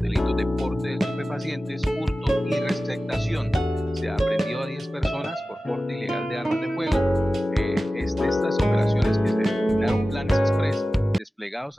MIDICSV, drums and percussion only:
0, 0, Header, 1, 2, 480
1, 0, Start_track
1, 0, Tempo, 845070
1, 89, Time_signature, 4, 2, 24, 8
1, 6351, End_track
2, 0, Start_track
2, 0, Title_t, "Drums"
2, 87, Note_on_c, 9, 82, 64
2, 89, Note_on_c, 9, 36, 101
2, 91, Note_on_c, 9, 42, 72
2, 144, Note_off_c, 9, 82, 0
2, 146, Note_off_c, 9, 36, 0
2, 148, Note_off_c, 9, 42, 0
2, 218, Note_on_c, 9, 82, 47
2, 275, Note_off_c, 9, 82, 0
2, 325, Note_on_c, 9, 82, 43
2, 331, Note_on_c, 9, 42, 72
2, 382, Note_off_c, 9, 82, 0
2, 388, Note_off_c, 9, 42, 0
2, 450, Note_on_c, 9, 82, 42
2, 507, Note_off_c, 9, 82, 0
2, 572, Note_on_c, 9, 26, 61
2, 572, Note_on_c, 9, 38, 106
2, 572, Note_on_c, 9, 82, 63
2, 577, Note_on_c, 9, 42, 71
2, 628, Note_off_c, 9, 38, 0
2, 629, Note_off_c, 9, 26, 0
2, 629, Note_off_c, 9, 82, 0
2, 634, Note_off_c, 9, 42, 0
2, 703, Note_on_c, 9, 82, 42
2, 760, Note_off_c, 9, 82, 0
2, 802, Note_on_c, 9, 42, 58
2, 858, Note_off_c, 9, 42, 0
2, 940, Note_on_c, 9, 82, 39
2, 997, Note_off_c, 9, 82, 0
2, 1040, Note_on_c, 9, 42, 71
2, 1043, Note_on_c, 9, 36, 89
2, 1053, Note_on_c, 9, 82, 66
2, 1097, Note_off_c, 9, 42, 0
2, 1100, Note_off_c, 9, 36, 0
2, 1109, Note_off_c, 9, 82, 0
2, 1169, Note_on_c, 9, 82, 45
2, 1179, Note_on_c, 9, 36, 80
2, 1226, Note_off_c, 9, 82, 0
2, 1235, Note_off_c, 9, 36, 0
2, 1287, Note_on_c, 9, 36, 82
2, 1298, Note_on_c, 9, 82, 41
2, 1299, Note_on_c, 9, 42, 62
2, 1343, Note_off_c, 9, 36, 0
2, 1354, Note_off_c, 9, 82, 0
2, 1356, Note_off_c, 9, 42, 0
2, 1426, Note_on_c, 9, 82, 43
2, 1427, Note_on_c, 9, 38, 36
2, 1482, Note_off_c, 9, 82, 0
2, 1483, Note_off_c, 9, 38, 0
2, 1528, Note_on_c, 9, 26, 63
2, 1528, Note_on_c, 9, 82, 61
2, 1533, Note_on_c, 9, 38, 99
2, 1537, Note_on_c, 9, 42, 71
2, 1584, Note_off_c, 9, 26, 0
2, 1584, Note_off_c, 9, 82, 0
2, 1590, Note_off_c, 9, 38, 0
2, 1594, Note_off_c, 9, 42, 0
2, 1670, Note_on_c, 9, 82, 49
2, 1727, Note_off_c, 9, 82, 0
2, 1772, Note_on_c, 9, 42, 73
2, 1782, Note_on_c, 9, 82, 42
2, 1829, Note_off_c, 9, 42, 0
2, 1839, Note_off_c, 9, 82, 0
2, 1904, Note_on_c, 9, 82, 43
2, 1961, Note_off_c, 9, 82, 0
2, 2010, Note_on_c, 9, 36, 112
2, 2010, Note_on_c, 9, 82, 63
2, 2011, Note_on_c, 9, 42, 74
2, 2067, Note_off_c, 9, 36, 0
2, 2067, Note_off_c, 9, 82, 0
2, 2068, Note_off_c, 9, 42, 0
2, 2142, Note_on_c, 9, 82, 44
2, 2199, Note_off_c, 9, 82, 0
2, 2250, Note_on_c, 9, 82, 42
2, 2253, Note_on_c, 9, 42, 68
2, 2306, Note_off_c, 9, 82, 0
2, 2310, Note_off_c, 9, 42, 0
2, 2373, Note_on_c, 9, 82, 43
2, 2378, Note_on_c, 9, 36, 90
2, 2430, Note_off_c, 9, 82, 0
2, 2434, Note_off_c, 9, 36, 0
2, 2494, Note_on_c, 9, 38, 99
2, 2495, Note_on_c, 9, 26, 64
2, 2495, Note_on_c, 9, 82, 60
2, 2500, Note_on_c, 9, 42, 74
2, 2551, Note_off_c, 9, 38, 0
2, 2552, Note_off_c, 9, 26, 0
2, 2552, Note_off_c, 9, 82, 0
2, 2557, Note_off_c, 9, 42, 0
2, 2625, Note_on_c, 9, 82, 41
2, 2682, Note_off_c, 9, 82, 0
2, 2724, Note_on_c, 9, 42, 63
2, 2780, Note_off_c, 9, 42, 0
2, 2857, Note_on_c, 9, 36, 83
2, 2859, Note_on_c, 9, 82, 42
2, 2863, Note_on_c, 9, 38, 29
2, 2914, Note_off_c, 9, 36, 0
2, 2915, Note_off_c, 9, 82, 0
2, 2920, Note_off_c, 9, 38, 0
2, 3929, Note_on_c, 9, 36, 123
2, 3930, Note_on_c, 9, 82, 80
2, 3931, Note_on_c, 9, 42, 86
2, 3986, Note_off_c, 9, 36, 0
2, 3987, Note_off_c, 9, 82, 0
2, 3988, Note_off_c, 9, 42, 0
2, 4061, Note_on_c, 9, 82, 52
2, 4118, Note_off_c, 9, 82, 0
2, 4168, Note_on_c, 9, 82, 49
2, 4170, Note_on_c, 9, 42, 80
2, 4225, Note_off_c, 9, 82, 0
2, 4227, Note_off_c, 9, 42, 0
2, 4295, Note_on_c, 9, 82, 47
2, 4296, Note_on_c, 9, 36, 107
2, 4352, Note_off_c, 9, 82, 0
2, 4353, Note_off_c, 9, 36, 0
2, 4411, Note_on_c, 9, 38, 114
2, 4414, Note_on_c, 9, 26, 71
2, 4414, Note_on_c, 9, 82, 70
2, 4417, Note_on_c, 9, 42, 76
2, 4468, Note_off_c, 9, 38, 0
2, 4471, Note_off_c, 9, 26, 0
2, 4471, Note_off_c, 9, 82, 0
2, 4473, Note_off_c, 9, 42, 0
2, 4545, Note_on_c, 9, 82, 44
2, 4602, Note_off_c, 9, 82, 0
2, 4641, Note_on_c, 9, 42, 67
2, 4648, Note_on_c, 9, 82, 41
2, 4698, Note_off_c, 9, 42, 0
2, 4705, Note_off_c, 9, 82, 0
2, 4776, Note_on_c, 9, 82, 49
2, 4833, Note_off_c, 9, 82, 0
2, 4880, Note_on_c, 9, 42, 83
2, 4883, Note_on_c, 9, 36, 104
2, 4891, Note_on_c, 9, 82, 78
2, 4937, Note_off_c, 9, 42, 0
2, 4940, Note_off_c, 9, 36, 0
2, 4948, Note_off_c, 9, 82, 0
2, 5010, Note_on_c, 9, 82, 53
2, 5067, Note_off_c, 9, 82, 0
2, 5126, Note_on_c, 9, 36, 96
2, 5136, Note_on_c, 9, 82, 48
2, 5140, Note_on_c, 9, 42, 64
2, 5183, Note_off_c, 9, 36, 0
2, 5193, Note_off_c, 9, 82, 0
2, 5197, Note_off_c, 9, 42, 0
2, 5263, Note_on_c, 9, 82, 45
2, 5266, Note_on_c, 9, 38, 41
2, 5319, Note_off_c, 9, 82, 0
2, 5322, Note_off_c, 9, 38, 0
2, 5367, Note_on_c, 9, 26, 68
2, 5367, Note_on_c, 9, 82, 71
2, 5373, Note_on_c, 9, 38, 103
2, 5377, Note_on_c, 9, 42, 73
2, 5424, Note_off_c, 9, 26, 0
2, 5424, Note_off_c, 9, 82, 0
2, 5429, Note_off_c, 9, 38, 0
2, 5433, Note_off_c, 9, 42, 0
2, 5507, Note_on_c, 9, 82, 51
2, 5564, Note_off_c, 9, 82, 0
2, 5612, Note_on_c, 9, 42, 81
2, 5619, Note_on_c, 9, 82, 49
2, 5668, Note_off_c, 9, 42, 0
2, 5676, Note_off_c, 9, 82, 0
2, 5741, Note_on_c, 9, 82, 44
2, 5798, Note_off_c, 9, 82, 0
2, 5849, Note_on_c, 9, 36, 120
2, 5849, Note_on_c, 9, 82, 76
2, 5853, Note_on_c, 9, 42, 86
2, 5906, Note_off_c, 9, 36, 0
2, 5906, Note_off_c, 9, 82, 0
2, 5909, Note_off_c, 9, 42, 0
2, 5980, Note_on_c, 9, 82, 55
2, 6037, Note_off_c, 9, 82, 0
2, 6084, Note_on_c, 9, 82, 49
2, 6092, Note_on_c, 9, 42, 75
2, 6141, Note_off_c, 9, 82, 0
2, 6149, Note_off_c, 9, 42, 0
2, 6210, Note_on_c, 9, 82, 52
2, 6216, Note_on_c, 9, 36, 98
2, 6267, Note_off_c, 9, 82, 0
2, 6273, Note_off_c, 9, 36, 0
2, 6330, Note_on_c, 9, 38, 119
2, 6331, Note_on_c, 9, 26, 70
2, 6331, Note_on_c, 9, 82, 72
2, 6351, Note_off_c, 9, 26, 0
2, 6351, Note_off_c, 9, 38, 0
2, 6351, Note_off_c, 9, 82, 0
2, 6351, End_track
0, 0, End_of_file